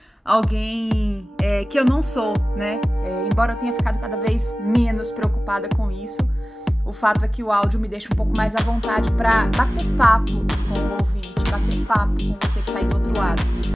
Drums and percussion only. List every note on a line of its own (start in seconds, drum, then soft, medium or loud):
0.43 kick loud
0.91 kick loud
1.39 kick loud
1.87 kick loud
2.35 kick loud
2.83 kick loud
3.31 kick loud
3.79 kick loud
4.27 kick loud
4.75 kick loud
5.23 kick loud
5.71 kick loud
6.19 kick loud
6.67 kick loud
7.15 kick loud
7.63 kick loud
8.11 kick loud
8.35 open hi-hat loud
8.59 kick loud
8.59 clap loud
8.83 open hi-hat loud
9.07 kick loud
9.31 open hi-hat loud
9.55 kick loud
9.55 clap loud
9.79 open hi-hat loud
10.03 kick loud
10.27 open hi-hat loud
10.51 kick loud
10.51 clap loud
10.75 open hi-hat loud
10.99 kick loud
11.23 open hi-hat loud
11.37 kick medium
11.47 kick loud
11.47 clap loud
11.71 open hi-hat loud
11.95 kick loud
12.19 open hi-hat loud
12.43 kick loud
12.43 clap loud
12.67 open hi-hat loud
12.91 kick loud
13.15 open hi-hat loud
13.39 kick loud
13.39 clap loud
13.63 open hi-hat loud